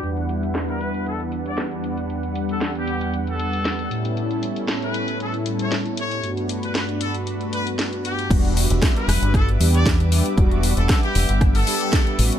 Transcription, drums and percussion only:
0.03 closed hi-hat
0.17 closed hi-hat
0.29 closed hi-hat
0.43 closed hi-hat
0.55 snare, closed hi-hat
0.69 closed hi-hat
0.81 closed hi-hat
0.94 closed hi-hat
1.06 closed hi-hat
1.20 closed hi-hat
1.32 closed hi-hat
1.46 closed hi-hat
1.58 snare, closed hi-hat
1.71 closed hi-hat
1.84 closed hi-hat
1.97 closed hi-hat
2.10 closed hi-hat
2.23 closed hi-hat
2.35 closed hi-hat
2.49 closed hi-hat
2.61 snare, closed hi-hat
2.75 closed hi-hat
2.87 closed hi-hat
3.01 closed hi-hat
3.14 closed hi-hat
3.27 closed hi-hat
3.40 closed hi-hat
3.53 closed hi-hat
3.65 snare, closed hi-hat
3.79 closed hi-hat
3.91 closed hi-hat
4.05 closed hi-hat
4.17 closed hi-hat
4.31 closed hi-hat
4.43 closed hi-hat
4.56 closed hi-hat
4.68 snare, closed hi-hat
4.82 closed hi-hat
4.94 closed hi-hat
5.08 closed hi-hat
5.20 closed hi-hat
5.34 closed hi-hat
5.46 closed hi-hat
5.59 closed hi-hat
5.72 snare, closed hi-hat
5.86 closed hi-hat
5.97 closed hi-hat
6.11 closed hi-hat
6.24 closed hi-hat
6.37 closed hi-hat
6.49 closed hi-hat
6.63 closed hi-hat
6.75 snare, closed hi-hat
6.89 closed hi-hat
7.01 closed hi-hat
7.14 closed hi-hat
7.27 closed hi-hat
7.41 closed hi-hat
7.53 closed hi-hat
7.67 closed hi-hat
7.79 snare, closed hi-hat
7.93 closed hi-hat
8.05 closed hi-hat
8.19 closed hi-hat
8.31 kick, closed hi-hat, crash
8.45 closed hi-hat
8.57 open hi-hat
8.70 closed hi-hat
8.82 kick, cross-stick, snare, closed hi-hat
8.96 closed hi-hat
9.09 cross-stick, open hi-hat
9.23 closed hi-hat
9.34 kick, cross-stick, closed hi-hat
9.49 closed hi-hat
9.61 open hi-hat
9.74 closed hi-hat
9.86 kick, snare, closed hi-hat
10.00 closed hi-hat
10.12 open hi-hat
10.26 closed hi-hat
10.38 kick, closed hi-hat
10.51 closed hi-hat
10.63 open hi-hat
10.77 closed hi-hat
10.89 kick, cross-stick, snare, closed hi-hat
11.03 closed hi-hat
11.15 open hi-hat
11.29 closed hi-hat
11.41 kick, cross-stick, closed hi-hat
11.55 open hi-hat
11.67 open hi-hat
11.81 closed hi-hat
11.93 kick, snare, closed hi-hat
12.07 closed hi-hat
12.19 open hi-hat
12.32 closed hi-hat

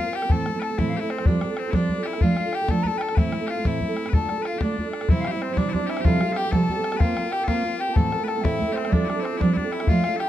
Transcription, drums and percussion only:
0.13 bodhran
0.22 bodhran
0.30 bodhran
0.46 bodhran
0.62 bodhran
0.79 bodhran
1.10 bodhran
1.18 bodhran
1.26 bodhran
1.41 bodhran
1.57 bodhran
1.73 bodhran
1.89 bodhran
2.06 bodhran
2.13 bodhran
2.21 bodhran
2.37 bodhran
2.53 bodhran
2.68 bodhran
2.84 bodhran
3.01 bodhran
3.09 bodhran
3.17 bodhran
3.32 bodhran
3.48 bodhran
3.65 bodhran
3.81 bodhran
3.97 bodhran
4.06 bodhran
4.13 bodhran
4.29 bodhran
4.45 bodhran
4.61 bodhran
4.78 bodhran
4.93 bodhran
5.01 bodhran
5.09 bodhran
5.25 bodhran
5.42 bodhran
5.57 bodhran
5.74 bodhran
5.90 bodhran
5.97 bodhran
6.05 bodhran
6.21 bodhran
6.36 bodhran
6.52 bodhran
6.69 bodhran
6.84 bodhran
6.92 bodhran
7.00 bodhran
7.17 bodhran
7.32 bodhran
7.48 bodhran
7.96 bodhran
8.12 bodhran
8.28 bodhran
8.45 bodhran
8.61 bodhran
8.77 bodhran
8.85 bodhran
8.93 bodhran
9.10 bodhran
9.25 bodhran
9.41 bodhran
9.57 bodhran
9.72 bodhran
9.80 bodhran
9.87 bodhran
10.04 bodhran
10.20 bodhran

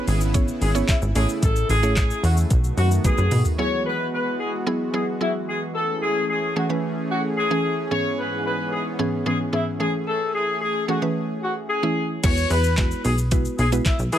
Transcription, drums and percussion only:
0.08 open hi-hat, shaker
0.21 shaker
0.34 kick, closed hi-hat, shaker
0.48 shaker
0.62 open hi-hat, shaker
0.75 shaker
0.88 kick, clap, closed hi-hat, shaker
1.02 shaker
1.15 open hi-hat, shaker
1.29 shaker
1.43 kick, closed hi-hat, shaker
1.56 shaker
1.70 open hi-hat, shaker
1.83 shaker
1.96 kick, clap, closed hi-hat, shaker
2.10 shaker
2.24 open hi-hat, shaker
2.37 shaker
2.50 kick, closed hi-hat, shaker
2.64 shaker
2.78 open hi-hat, shaker
2.91 shaker
3.04 kick, closed hi-hat, high tom, shaker
3.18 shaker
3.31 mid tom, open hi-hat, shaker
3.45 floor tom, shaker
12.24 kick, closed hi-hat, crash, shaker
12.37 shaker
12.50 open hi-hat, shaker
12.64 shaker
12.77 kick, clap, closed hi-hat, shaker
12.91 shaker
13.05 open hi-hat, shaker
13.18 shaker
13.31 kick, closed hi-hat, shaker
13.45 shaker
13.59 open hi-hat, shaker
13.72 shaker
13.86 kick, clap, closed hi-hat, shaker
13.99 shaker
14.12 open hi-hat, shaker

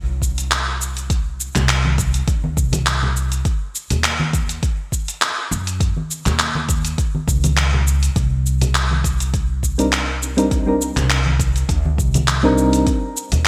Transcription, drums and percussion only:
0.22 kick, cabasa
0.38 closed hi-hat, cabasa
0.51 clap, closed hi-hat, cabasa
0.81 cabasa
0.97 closed hi-hat, cabasa
1.10 kick, closed hi-hat, cabasa
1.40 cabasa
1.55 clap, closed hi-hat, low conga, cabasa
1.69 clap, closed hi-hat, cabasa
1.85 high conga
1.98 kick, closed hi-hat, cabasa
2.14 closed hi-hat, cabasa
2.28 kick, closed hi-hat, cabasa
2.44 high conga
2.57 kick, cabasa
2.72 closed hi-hat, high conga, low conga, cabasa
2.86 clap, closed hi-hat, cabasa
3.03 low conga
3.17 cabasa
3.32 closed hi-hat, cabasa
3.45 kick, closed hi-hat, cabasa
3.75 cabasa
3.90 closed hi-hat, low conga, cabasa
4.04 clap, closed hi-hat, cabasa
4.20 high conga
4.33 kick, closed hi-hat, cabasa
4.49 closed hi-hat, cabasa
4.63 kick, closed hi-hat, cabasa
4.92 kick, cabasa
5.08 closed hi-hat, cabasa
5.22 clap, closed hi-hat, cabasa
5.52 cabasa
5.67 closed hi-hat, cabasa
5.80 kick, closed hi-hat, cabasa
5.97 high conga
6.11 cabasa
6.26 clap, closed hi-hat, low conga, cabasa
6.39 clap, closed hi-hat, cabasa
6.55 high conga
6.69 kick, closed hi-hat, cabasa
6.85 closed hi-hat, cabasa
6.98 kick, closed hi-hat, cabasa
7.15 high conga
7.28 kick, cabasa
7.44 closed hi-hat, high conga, low conga, cabasa
7.57 clap, closed hi-hat, cabasa
7.74 low conga
7.87 cabasa
8.03 closed hi-hat, cabasa
8.16 kick, closed hi-hat, cabasa
8.46 cabasa
8.61 closed hi-hat, low conga, cabasa
8.75 clap, closed hi-hat, cabasa
8.91 high conga
9.04 kick, closed hi-hat, cabasa
9.20 closed hi-hat, cabasa
9.34 kick, closed hi-hat, cabasa
9.63 kick, cabasa
9.79 closed hi-hat, cabasa
9.92 clap, closed hi-hat, cabasa
10.23 cabasa
10.38 closed hi-hat, cabasa
10.51 kick, closed hi-hat, cabasa
10.82 cabasa
10.96 clap, closed hi-hat, low conga, cabasa
11.10 clap, closed hi-hat, cabasa
11.26 high conga
11.39 kick, closed hi-hat, cabasa
11.56 closed hi-hat, cabasa
11.69 kick, closed hi-hat, cabasa
11.85 high conga
11.98 kick, cabasa
12.14 closed hi-hat, high conga, low conga, cabasa
12.28 clap, closed hi-hat, cabasa
12.45 low conga
12.58 cabasa
12.73 closed hi-hat, cabasa
12.87 kick, closed hi-hat, cabasa
13.17 cabasa
13.32 closed hi-hat, low conga, cabasa

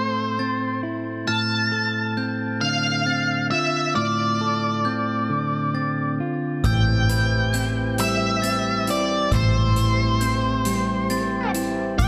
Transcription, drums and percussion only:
6.64 kick, closed hi-hat
7.09 closed hi-hat
7.54 closed hi-hat
7.98 closed hi-hat
8.43 closed hi-hat
8.87 closed hi-hat
9.32 kick, closed hi-hat
9.76 closed hi-hat
10.21 closed hi-hat
10.65 closed hi-hat
11.10 closed hi-hat
11.54 closed hi-hat
11.99 kick, closed hi-hat

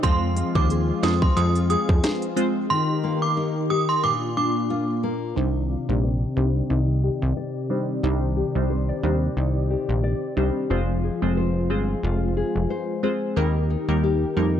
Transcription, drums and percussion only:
0.03 kick, closed hi-hat
0.37 closed hi-hat
0.55 kick
0.70 closed hi-hat
1.03 cross-stick, snare, closed hi-hat
1.22 kick
1.37 closed hi-hat
1.56 closed hi-hat
1.70 closed hi-hat
1.89 kick
2.04 cross-stick, snare, closed hi-hat
2.22 closed hi-hat
2.37 closed hi-hat

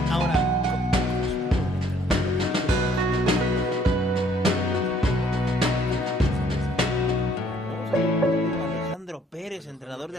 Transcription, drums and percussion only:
0.06 snare
0.20 snare
0.34 kick, snare
0.63 snare
0.93 kick, snare, hi-hat pedal
1.22 snare
1.51 kick, snare
1.81 snare
2.10 kick, snare, hi-hat pedal
2.40 snare
2.54 snare
2.69 kick, snare, crash
2.99 snare
3.13 snare
3.28 snare, hi-hat pedal
3.57 snare
3.71 snare
3.86 kick, snare
4.15 snare
4.45 snare, hi-hat pedal
4.74 snare
5.03 kick, snare
5.32 snare
5.47 snare
5.61 snare, hi-hat pedal
5.91 snare
6.06 snare
6.20 kick, snare
6.50 snare
6.79 snare, hi-hat pedal
7.09 snare

